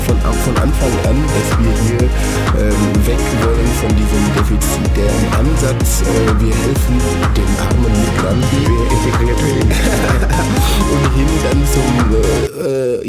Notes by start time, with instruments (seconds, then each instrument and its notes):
Already playing: string section F3 G#3 C4
0.09 analog synth bass F1, supersaw synth G#3 C4 F4 G#4 F5, kick, closed hi-hat
0.21 closed hi-hat
0.33 open hi-hat
0.45 closed hi-hat
0.56 analog synth bass F1, supersaw synth G#3 C4 F4 G#4 F5, kick, clap, closed hi-hat
0.69 closed hi-hat
0.80 analog synth bass F1, supersaw synth G#3 C4 F4 G#4 A#4, open hi-hat
0.92 analog synth bass F1, supersaw synth G#3 C4 F4 G#4 A#4, closed hi-hat
1.04 analog synth bass G#1, string section A#3, supersaw synth C4 D#4 G#4 A#4 C5, kick, closed hi-hat
1.16 closed hi-hat
1.28 analog synth bass G#1, supersaw synth C4 D#4 G#4 A#4 C5, open hi-hat
1.40 closed hi-hat
1.52 kick, clap, closed hi-hat
1.64 analog synth bass G#1, supersaw synth C4 D#4 G#4 A#4 C5, closed hi-hat
1.76 open hi-hat
1.88 closed hi-hat
1.99 analog synth bass G#1, supersaw synth C4 D#4 G#4 A#4 F5, kick, closed hi-hat
2.11 closed hi-hat
2.23 open hi-hat
2.35 analog synth bass G#1, supersaw synth C4 D#4 G#4 A#4 C5, closed hi-hat
2.47 kick, clap, closed hi-hat
2.59 closed hi-hat
2.71 analog synth bass G#2, supersaw synth C4 D#4 G#4 A#4 C5, open hi-hat
2.83 closed hi-hat
2.95 analog synth bass C#2, string section C#3 C#4 D#4 F4 G#4, supersaw synth C#4 D#4 F4 G#4 C#5, kick, closed hi-hat
3.07 closed hi-hat
3.18 analog synth bass C#2, supersaw synth C#4 D#4 F4 G#4 C#5, open hi-hat
3.30 closed hi-hat
3.42 kick, clap, closed hi-hat
3.54 analog synth bass C#2, supersaw synth C#4 D#4 F4 G#4 A#4, closed hi-hat
3.66 open hi-hat
3.78 closed hi-hat
3.90 analog synth bass C#2, supersaw synth C#4 D#4 F4 G#4 F5, kick, closed hi-hat
4.02 closed hi-hat
4.14 open hi-hat
4.26 analog synth bass C#2, supersaw synth C#4 D#4 F4 G#4 A#4, closed hi-hat
4.38 kick, clap, closed hi-hat
4.49 closed hi-hat
4.61 analog synth bass C#2, supersaw synth C#4 D#4 F4 G#4 C#5, open hi-hat
4.73 closed hi-hat
4.85 analog synth bass A#1, string section F3 A#3, supersaw synth A#3 C#4 F4 A#4 C#5, kick, closed hi-hat
4.97 closed hi-hat
5.09 analog synth bass A#1, supersaw synth A#3 C#4 F4 A#4 C#5, open hi-hat
5.21 closed hi-hat
5.33 kick, clap, closed hi-hat
5.45 analog synth bass A#1, supersaw synth A#3 C#4 F4 A#4 C5, closed hi-hat
5.57 open hi-hat
5.68 closed hi-hat
5.80 analog synth bass A#1, supersaw synth A#3 C#4 F4 A#4 F5, kick, closed hi-hat
5.92 closed hi-hat
6.04 open hi-hat
6.16 analog synth bass A#1, supersaw synth A#3 C#4 F4 A#4 C5, closed hi-hat
6.28 kick, clap, closed hi-hat
6.40 closed hi-hat
6.52 analog synth bass A#1, supersaw synth A#3 C#4 F4 A#4 C#5, open hi-hat
6.64 closed hi-hat
6.76 analog synth bass F1, string section F3 G#3 C4, supersaw synth G#3 C4 F4 G#4 C5, kick, closed hi-hat
6.88 closed hi-hat
6.99 analog synth bass F1, supersaw synth G#3 C4 F4 G#4 C5, open hi-hat
7.11 closed hi-hat
7.23 kick, clap, closed hi-hat
7.35 analog synth bass F1, supersaw synth G#3 C4 F4 G#4 A#4, closed hi-hat
7.47 open hi-hat
7.59 closed hi-hat
7.71 analog synth bass F1, supersaw synth G#3 C4 F4 G#4 F5, kick, closed hi-hat, high tom, reverse cymbal
7.83 closed hi-hat, high tom
7.95 open hi-hat, high tom
8.07 analog synth bass F1, supersaw synth G#3 C4 F4 G#4 A#4, closed hi-hat, mid tom
8.19 clap, closed hi-hat, mid tom
8.30 closed hi-hat, mid tom
8.42 analog synth bass F1, supersaw synth G#3 C4 F4 G#4 C5, mid tom, open hi-hat
8.54 closed hi-hat, mid tom
8.66 analog synth bass G#1, string section A#3 C4, supersaw synth C4 D#4 G#4 A#4 C5, synth bell C6, kick, closed hi-hat, ride
8.78 closed hi-hat
8.90 analog synth bass G#1, supersaw synth C4 D#4 G#4 A#4 C5, synth bell A#5, open hi-hat, ride
9.02 closed hi-hat
9.14 kick, clap, closed hi-hat, ride
9.26 analog synth bass G#1, supersaw synth C4 D#4 G#4 A#4 C5, closed hi-hat
9.38 open hi-hat, ride
9.50 closed hi-hat
9.61 analog synth bass G#1, supersaw synth C4 D#4 G#4 A#4 F5, kick, closed hi-hat, ride
9.73 closed hi-hat
9.85 open hi-hat, ride
9.97 analog synth bass G#1, supersaw synth C4 D#4 G#4 A#4 C5, closed hi-hat
10.09 kick, clap, closed hi-hat, ride
10.21 closed hi-hat
10.33 analog synth bass G#1, supersaw synth C4 D#4 G#4 A#4 C5, synth bell A#5, open hi-hat, ride
10.45 closed hi-hat
10.56 analog synth bass C#2, string section C#3 C#4 D#4 F4 G#4, supersaw synth C#4 D#4 F4 G#4 C#5, synth bell G#5, kick, closed hi-hat, ride
10.69 closed hi-hat
10.80 analog synth bass C#2, supersaw synth C#4 D#4 F4 G#4 C#5, synth bell C6, open hi-hat, ride
10.92 closed hi-hat
11.04 kick, clap, closed hi-hat, ride
11.16 analog synth bass C#2, supersaw synth C#4 D#4 F4 G#4 A#4, closed hi-hat
11.28 open hi-hat, ride
11.40 closed hi-hat
11.52 analog synth bass C#2, supersaw synth C#4 D#4 F4 G#4 F5, kick, closed hi-hat, ride
11.64 closed hi-hat
11.76 open hi-hat, ride
11.88 analog synth bass C#2, supersaw synth C#4 D#4 F4 G#4 A#4, closed hi-hat
11.99 kick, clap, closed hi-hat, ride
12.11 closed hi-hat
12.23 analog synth bass C#2, supersaw synth C#4 D#4 F4 G#4 C#5, open hi-hat, ride
12.35 closed hi-hat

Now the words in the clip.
von, von Anfang an, dass wir hier ähm, weg wollen von diesem defizitären Ansatz. Äh, wir helfen den armen Migranten. Wer integriert wen? und hin dann zum, äh, äh,